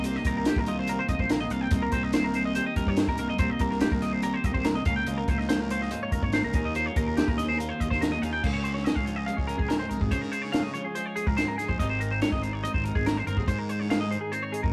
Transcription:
Already playing: C2 C3 A#3
0.04 G4 C5, closed hi-hat
0.15 D#5, snare
0.25 C2 D#3 A#3 A#4, kick, closed hi-hat
0.37 A#4
0.45 G4, snare, closed hi-hat
0.56 C2 A#4, kick
0.66 F4 D#5, closed hi-hat
0.79 C5
0.87 C3 C4 A#4, closed hi-hat
0.99 C5
1.09 C2 D#5, kick, closed hi-hat
1.19 C2 C5, kick
1.29 A#1 A#3 A#4, snare, closed hi-hat
1.41 D#5
1.50 C2 C3 A#3 F5, closed hi-hat
1.61 G5
1.71 C2 C3 A#3 D#5, kick, closed hi-hat
1.83 A#4
1.92 C2 G4 C5, kick, closed hi-hat
2.03 D#5
2.13 D#3 A#3 C5, snare, closed hi-hat
2.24 A#4
2.34 C5, closed hi-hat
2.45 D#5
2.55 G4 C5, closed hi-hat
2.66 D#5
2.76 C2 G2 D#4 A#4, kick, closed hi-hat
2.87 G2 C#5, kick
2.97 C5, snare, closed hi-hat
3.08 C2 A#4, kick
3.18 A#3 A#4, closed hi-hat
3.30 D#5
3.38 C2 C3 A#3 C5, kick, closed hi-hat
3.50 D#5
3.59 C2 G4 A#4, kick, closed hi-hat
3.71 A#4, snare
3.81 D#3 A#3 G4, snare, closed hi-hat
3.92 C2 A#4, kick
4.02 D#5, snare, closed hi-hat
4.13 C5
4.22 G4 A#4, closed hi-hat
4.34 C5
4.44 C2 A#2 D#5, kick, closed hi-hat
4.54 C2 C5, kick
4.64 C3 A#4, snare, closed hi-hat
4.75 D#5
4.85 C#2 C#3 A#3 F5, kick, closed hi-hat
4.96 G5
5.07 C#2 F4 D#5, closed hi-hat
5.18 A#4
5.28 C#2 F3 A#3 C5, kick, closed hi-hat
5.38 D#5, snare
5.49 C5, snare, closed hi-hat
5.60 A#4
5.70 F4 C5, closed hi-hat
5.82 D#5, snare
5.90 G#2 D#4 C5, closed hi-hat
6.03 C#5
6.12 C#2 A#4, kick, closed hi-hat
6.22 G#1 C#5, kick
6.33 A#3 C5, snare, closed hi-hat
6.44 C#2 A#4
6.53 D#2 D#3 C#4 A#4, kick, closed hi-hat
6.65 D#5
6.75 F4 C5, closed hi-hat
6.86 C#5
6.96 D#2 A#3 C#4 A#4, kick, closed hi-hat
7.08 A#4
7.17 G4, snare, closed hi-hat
7.28 D#2 A#4, kick
7.38 G#4 D#5, snare, closed hi-hat
7.48 C5, snare
7.58 A#2 F4 A#4, closed hi-hat
7.69 C5
7.80 D#2 D#5, kick, closed hi-hat
7.91 D#2 C5, kick, snare
8.01 C#4 A#4, snare, closed hi-hat
8.12 D#5
8.22 D#2 D#3 C#4 F5, snare, closed hi-hat
8.33 G5
8.43 C#2 C#3 F5, kick, crash
8.54 C#5
8.64 C5, closed hi-hat
8.74 C#5, snare
8.84 C#4 D#5, snare, closed hi-hat
8.95 C#2 F5, kick
9.05 F3 C#5, closed hi-hat
9.16 D#5
9.26 G#3 F5, closed hi-hat
9.37 C#2 C#5, kick
9.47 C#4 A#4, closed hi-hat
9.58 C#2 G#4, kick
9.69 G#2 A#4, snare, closed hi-hat
9.79 C5
9.89 C2 G#3 A#4, closed hi-hat
10.01 G#1 G#4, kick
10.11 C#3 C5, kick, closed hi-hat
10.21 A#4, snare
10.32 C5, closed hi-hat
10.42 C#5, snare
10.52 C#4 F5, snare, closed hi-hat
10.63 D#5, snare
10.74 F3 C#5, closed hi-hat
10.84 G#4
10.95 G#3 C5, closed hi-hat
11.06 C#5
11.16 C#4 G#4, closed hi-hat
11.27 C#2 A#4, kick
11.37 G#2 C5, snare, closed hi-hat
11.48 A#4
11.58 G#3 G#4, snare, closed hi-hat
11.68 A#1 C5, kick
11.79 G#1 G#2 D#3 C4 D#4 G4 D#5, kick, closed hi-hat
11.90 C5
12.00 A#4, closed hi-hat
12.11 C5
12.22 D#4 C#5, snare, closed hi-hat
12.32 G#1 D#5, kick
12.42 D#3 C5, closed hi-hat
12.53 C#5
12.64 C4 D#5, closed hi-hat
12.74 G#1 C5, kick
12.84 D#4 A#4, closed hi-hat
12.95 G#1 G#4, kick
13.06 G#2 A#4, snare, closed hi-hat
13.17 C5
13.27 G1 C4 A#4, closed hi-hat
13.37 D#2 G#4, kick
13.47 G#2 C5, kick, closed hi-hat
13.59 A#4
13.69 C5, closed hi-hat
13.79 C#5, snare
13.90 D#4 F5, snare, closed hi-hat
14.01 D#5, snare
14.11 D#3 C5, closed hi-hat
14.21 G#4
14.32 C4 C5, closed hi-hat
14.43 C#5
14.52 D#4 G#4, closed hi-hat
14.63 G#1 A#4, kick

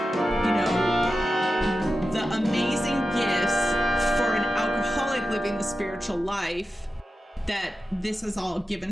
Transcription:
Already playing: A1 D3 F#3 A3 C4 D#4 F#4 A4 C5
0.13 G1 G2 F3 A#3 C4 D4 F4 A4 D5, ride
0.64 A#1 G2 F3 A#3 F4 E5, snare, hi-hat pedal, ride
0.69 C4 D4 A4 A#4 F5
1.03 A3 C4 D#4 F#4 A4 C5 F#5, muted upright bass stroke, kick, crash
1.22 D2 D3 F#3 C4 D#4
1.41 snare
1.61 muted upright bass stroke, snare
1.80 D#2 D3 F#3 C4 D4 D#4 F#4 C5, floor tom, hi-hat pedal
2.02 floor tom
2.23 floor tom
2.33 G2
2.38 G3
2.43 G1 G2 D3 F3 A#3 A#4 G5, kick, crash
2.47 F3 A#3 C4 F4 D5
2.53 C4 F4
2.58 A#4
2.90 cymbal swell

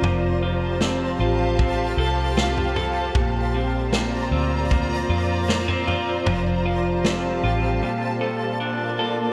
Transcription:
Already playing: A#3 C4 F4 C5
0.02 F1 F3 G4 F5 A5, floor tom
0.42 F4
0.81 C4, snare
1.19 A1 F4
1.59 C4, kick, floor tom
1.97 C2 A4
2.37 F4, snare
2.57 floor tom
2.76 A4, floor tom
3.15 A#1 A#2 F4 C5 D5 A#5, kick, floor tom
3.54 C4
3.93 A#3, snare
4.31 D2 C4
4.71 A#3, kick, floor tom
5.09 F2 F4
5.48 A#3, snare
5.68 C4, floor tom
5.87 F4, floor tom
6.26 F1 F3 G4 F5 A5, floor tom
6.66 F4
7.05 C4, snare
7.43 A1 F4
7.83 A#2 A#3 F4 D5
8.21 A4
8.60 D4
8.99 A4

